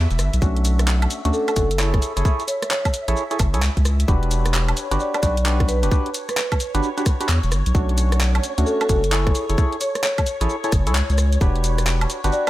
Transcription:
Already playing: E5
0.11 E1, closed hi-hat, shaker
0.19 G1, cross-stick, open hi-hat, shaker
0.33 B1, closed hi-hat, shaker
0.42 B1 A3 C#4 D4 F#4, kick, shaker
0.56 closed hi-hat
0.65 open hi-hat, shaker
0.79 cross-stick, closed hi-hat, shaker
0.88 clap, shaker
1.02 closed hi-hat, high woodblock
1.11 open hi-hat, shaker
1.25 D2 A3 C#4 D4 F#4, closed hi-hat, shaker
1.33 A4, shaker
1.48 A4, cross-stick, closed hi-hat, high woodblock, shaker
1.56 F#1 A3 C#4 D4 F#4 A4, kick, open hi-hat, shaker
1.71 closed hi-hat, shaker
1.79 E4 G#4 A4 C#5, clap, shaker
1.94 kick, cross-stick, closed hi-hat
2.02 open hi-hat, shaker
2.17 F#1 E4 G#4 A4 C#5, closed hi-hat, shaker
2.25 E4 G#4 A4 C#5, kick, shaker
2.40 closed hi-hat, shaker
2.48 C#5, open hi-hat, shaker
2.62 cross-stick, closed hi-hat, shaker
2.71 C#5, clap, shaker
2.85 kick, closed hi-hat, high woodblock, shaker
2.94 open hi-hat, shaker
3.08 A1 E4 G#4 A4 C#5, closed hi-hat, shaker
3.16 shaker
3.31 E4 G#4 A4 C#5, closed hi-hat, shaker
3.39 F#1, kick, cross-stick, open hi-hat, high woodblock, shaker
3.54 C#2 E4 G#4 A4 C#5, closed hi-hat, shaker
3.62 clap, shaker
3.77 C#2, kick, closed hi-hat, shaker
3.85 cross-stick, open hi-hat, shaker
4.00 closed hi-hat, shaker
4.08 E1 D4 F#4 G4 B4 C#5, kick, shaker
4.23 closed hi-hat
4.31 open hi-hat, shaker
4.46 cross-stick, closed hi-hat, shaker
4.54 clap, shaker
4.69 closed hi-hat, high woodblock
4.77 open hi-hat, shaker
4.91 G1 D4 F#4 G4 B4, closed hi-hat, shaker
5.00 D5, shaker
5.14 D5, cross-stick, closed hi-hat, high woodblock, shaker
5.23 B1 D4 F#4 G4 B4 D5, kick, open hi-hat, shaker
5.37 closed hi-hat, shaker
5.45 D4 F#4 G4 B4, clap, shaker
5.60 kick, cross-stick, closed hi-hat
5.68 B4, open hi-hat, shaker
5.83 E1 D4 F#4 G4 B4, closed hi-hat, shaker
5.91 D4 F#4 G4 B4, kick, shaker
6.06 closed hi-hat
6.14 open hi-hat, shaker
6.29 B4, cross-stick, closed hi-hat, shaker
6.37 clap, shaker
6.52 kick, closed hi-hat, high woodblock, shaker
6.60 open hi-hat, shaker
6.75 G1 D4 F#4 G4 B4, closed hi-hat, shaker
6.83 shaker
6.97 D4 F#4 G4 B4, closed hi-hat, shaker
7.06 kick, cross-stick, open hi-hat, shaker
7.20 D4 F#4 G4 B4, closed hi-hat, shaker
7.29 E2, clap, shaker
7.43 E1, closed hi-hat, shaker
7.52 G1, cross-stick, open hi-hat, shaker
7.66 B1, closed hi-hat, shaker
7.75 B1 A3 C#4 D4 F#4, kick, shaker
7.89 closed hi-hat
7.98 open hi-hat, shaker
8.12 cross-stick, closed hi-hat, shaker
8.21 clap, shaker
8.35 closed hi-hat, high woodblock
8.44 open hi-hat, shaker
8.58 D2 A3 C#4 D4 F#4, closed hi-hat, shaker
8.66 A4, shaker
8.81 A4, cross-stick, closed hi-hat, high woodblock, shaker
8.89 F#1 A3 C#4 D4 F#4 A4, kick, open hi-hat, shaker
9.04 closed hi-hat, shaker
9.12 E4 G#4 A4 C#5, clap, shaker
9.27 kick, cross-stick, closed hi-hat
9.35 open hi-hat, shaker
9.49 F#1 E4 G#4 A4 C#5, closed hi-hat, shaker
9.58 E4 G#4 A4 C#5, kick, shaker
9.72 closed hi-hat
9.81 C#5, open hi-hat, shaker
9.95 cross-stick, closed hi-hat, shaker
10.04 C#5, clap, shaker
10.18 kick, closed hi-hat, high woodblock, shaker
10.27 open hi-hat, shaker
10.41 A1 E4 G#4 A4 C#5, closed hi-hat, shaker
10.49 shaker
10.64 E4 G#4 A4 C#5, closed hi-hat, shaker
10.72 F#1, kick, cross-stick, open hi-hat, shaker
10.87 C#2 E4 G#4 A4 C#5, closed hi-hat, shaker
10.95 clap, shaker
11.10 C#2, closed hi-hat, shaker
11.18 cross-stick, open hi-hat, shaker
11.33 closed hi-hat, shaker
11.41 E1 D4 F#4 G4 B4, kick, shaker
11.56 closed hi-hat
11.64 open hi-hat, shaker
11.78 cross-stick, closed hi-hat, shaker
11.87 clap, shaker
12.01 closed hi-hat, high woodblock
12.10 open hi-hat, shaker
12.24 G1 D4 F#4 G4 B4, closed hi-hat, shaker
12.33 D5, shaker

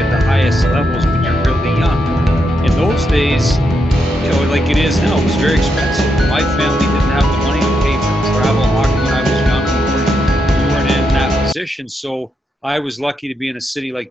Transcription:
Already playing: B3 A4 C#5 A6
0.00 D2 E3 B3 C#4 E4
0.11 G#6, mid tom
0.20 F#2 E3 B3 A4, kick
0.42 A1 E3 B3, floor tom
0.52 floor tom
0.61 E1 E3 B3 D4, kick, floor tom
0.66 E6
0.73 floor tom
0.83 E3 B3
0.94 floor tom
1.03 E1 E3 B3 E4 E6, kick
1.13 mid tom
1.24 E3 B3 D4 D5, floor tom
1.45 E1 B3 G#4 D6, kick, floor tom
1.64 A1 E3 B3 D4 E4
1.76 mid tom
1.84 D2 E3 B3 G#4, kick
2.06 E1 E3 B3, floor tom
2.17 floor tom
2.26 E1 E3 B3 D4, kick, floor tom
2.38 floor tom
2.47 E3 B3
2.58 floor tom
2.68 E1 E3 B3 E4, kick, snare
2.78 floor tom, mid tom
2.89 E3 B3 D4 D5, floor tom
3.08 E1 E3 B3 G#4, kick, floor tom
3.29 A1 E3 B3 D4 E4, floor tom
3.40 mid tom
3.51 D2 E3 B3 G#4, kick
3.61 mid tom
3.69 E1 E3 B3, floor tom
3.90 E1 E3 B3 D4 G#4, kick, crash
4.12 E1 D4
4.23 snare
4.32 E1 E3 B3 D4 G#4, snare, closed hi-hat
4.52 E1 B3 D4 G#4
4.73 E1 E3 B3 D4 G#4, kick, snare
4.85 snare
4.94 E1 B3 D4 G#4, snare
5.06 snare
5.15 E1 E3 B3 D4 G#4, snare
5.27 snare
5.37 B1 D4, snare
5.47 snare
5.56 C#2 C#3 E3 G#3 B3 C#4 G#4, kick, crash
5.76 C#3 E3 G#3 B3 C#4 G#4 G#6, closed hi-hat
5.97 C#2 C#3 E3 G#3 B3 C#4 G#4, snare, closed hi-hat
6.18 C#3 E3 G#3 B3 C#4 G#4 F#6, kick, closed hi-hat
6.37 C#2 C#3 E3 G#3 B3 C#4 G#4 E6, closed hi-hat
6.58 C#2 C#3 E3 G#3 B3 C#4 G#4 C#6, closed hi-hat
6.69 closed hi-hat
6.79 C#2 C#3 E3 G#3 B3 C#4 G#4, snare, closed hi-hat
6.99 C#2 C#3 E3 G#3 B3 C#4 G#4, kick, closed hi-hat
7.19 C#2 C#3 E3 G#3 B3 C#4 G#4, kick, closed hi-hat
7.24 B5
7.32 closed hi-hat
7.40 C#2 C#3 E3 G#3 B3 C#4 G#4, closed hi-hat
7.51 closed hi-hat
7.59 C#2 C#3 E3 G#3 B3 C#4 G#4, snare, closed hi-hat
7.64 C#6
7.80 C#3 E3 G#3 B3 C#4 G#4, kick, closed hi-hat
7.91 closed hi-hat
8.01 G#1 G#2 D#3 G#3 D#4 G#4, closed hi-hat
8.22 G#1 G#2 D#3 G#3 D#4 G#4, closed hi-hat
8.33 closed hi-hat
8.41 A1 A2 E3 A3 E4 A4, snare, closed hi-hat
8.62 A1 A2 E3 A3 E4 A4, kick, closed hi-hat
8.75 snare
8.83 C#2 C#3 G#3 B3 C#4 E4 G#4, kick, closed hi-hat
8.97 F#6
9.03 C#3 G#3 B3 C#4 E4 G#4, closed hi-hat
9.08 G#6
9.24 C#2 C#3 G#3 B3 C#4 E4 G#4, snare, closed hi-hat
9.44 C#3 G#3 B3 C#4 E4 G#4 F#6, kick, closed hi-hat
9.57 F#6
9.65 C#2 C#3 G#3 B3 C#4 E4 G#4 E6, closed hi-hat
9.87 C#2 C#3 G#3 B3 C#4 E4 G#4, closed hi-hat
9.97 closed hi-hat
10.06 C#2 C#3 G#3 B3 C#4 E4 G#4 E6, snare, closed hi-hat
10.27 C#2 C#3 G#3 B3 C#4 E4 G#4 G#6, kick, closed hi-hat
10.47 C#2 C#3 G#3 B3 C#4 E4 G#4, kick, closed hi-hat
10.59 closed hi-hat
10.67 C#2 C#3 G#3 B3 C#4 E4 G#4, closed hi-hat
10.71 E4 G#4
10.79 closed hi-hat
10.86 C#2 C#3 G#3 B3 C#4 E4 G#4, snare, closed hi-hat
11.09 C#3 G#3 B3 C#4 E4 G#4, kick, closed hi-hat
11.19 closed hi-hat
11.30 C#2 C#3 G#3 B3 C#4 E4 G#4, closed hi-hat

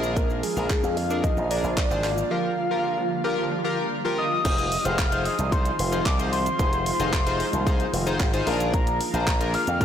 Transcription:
Already playing: A#1 D3 F3 G#3 A#3 D4 F4 G#4 A#4
0.03 shaker
0.16 F3 A#4, kick, closed hi-hat, shaker
0.30 shaker
0.43 G#4, open hi-hat, shaker
0.57 A#1 F3 D4 G#4 A#4, shaker
0.70 kick, clap, closed hi-hat, shaker
0.83 F2 F3, shaker
0.97 F5, open hi-hat, shaker
1.10 D4 G#4 A#4, shaker
1.24 F3 D#5, kick, closed hi-hat, shaker
1.37 A#1 F3, shaker
1.50 D4 G#4 A#4 D5, open hi-hat, shaker
1.64 A#1, shaker
1.77 kick, clap, closed hi-hat, shaker
1.90 G#1 F3 D4 G#4 C5, shaker
2.04 F4 D5, clap, open hi-hat, shaker
2.18 shaker
2.31 F3 G3 F4 G4 A#4 F5
2.71 F3 F4 G4 A#4
2.98 F3
3.24 D4 F4 G4 A#4
3.38 F3
3.51 F3
3.64 F4 G4 A#4
4.05 F3 F4 G4 A#4
4.18 F4 D#6
4.44 F1 D#3 F3 G#3 C4 D#4 F4 G#4 C5, kick, closed hi-hat, crash, shaker
4.58 closed hi-hat, shaker
4.72 open hi-hat, shaker
4.85 F1 D#4 F4 G#4 C5 F6, closed hi-hat, shaker
4.99 kick, clap, closed hi-hat, shaker
5.12 D#4 F4 G#4 C5, closed hi-hat, shaker
5.25 D#6, open hi-hat, shaker
5.39 C2, closed hi-hat, shaker
5.52 D#4 F4 G#4 C5 C6, kick, closed hi-hat, shaker
5.65 closed hi-hat, shaker
5.79 F1 C6, open hi-hat, shaker
5.92 D#4 F4 G#4 C5, closed hi-hat, shaker
6.06 C2 D6, kick, clap, closed hi-hat, shaker
6.19 D#4 F4 G#4 C5, closed hi-hat, shaker
6.32 C6, open hi-hat, shaker
6.46 closed hi-hat, shaker
6.59 F1 A#3 D#4 F4 G#4 C5, kick, closed hi-hat, shaker
6.73 closed hi-hat, shaker
6.86 open hi-hat, shaker
7.00 F1 D#4 F4 G#4 C5, closed hi-hat, shaker
7.13 kick, clap, closed hi-hat, shaker
7.26 D#4 F4 G#4 C5, closed hi-hat, shaker
7.40 open hi-hat, shaker
7.53 C2, closed hi-hat, shaker
7.66 D#4 F4 G#4 C5, kick, closed hi-hat, shaker
7.80 closed hi-hat, shaker
7.93 F1, open hi-hat, shaker
8.06 D#4 F4 G#4 C5, closed hi-hat, shaker
8.20 G#1, kick, clap, closed hi-hat, shaker
8.33 D#4 F4 G#4 C5, closed hi-hat, shaker
8.47 A#1 D3 F3 G#3 D4 F4 G#4 A#4, open hi-hat, shaker
8.60 closed hi-hat, shaker
8.74 A#5, kick, closed hi-hat, shaker
8.87 closed hi-hat, shaker
9.01 open hi-hat, shaker
9.13 A#1 D4 F4 G#4 C5 A#5, closed hi-hat, shaker
9.27 kick, clap, closed hi-hat, shaker
9.40 D4 F4 G#4 A#4, closed hi-hat, shaker
9.54 F6, open hi-hat, shaker
9.67 F2, closed hi-hat, shaker
9.80 D4 F4 G#4 A#4 F6, kick, closed hi-hat, shaker

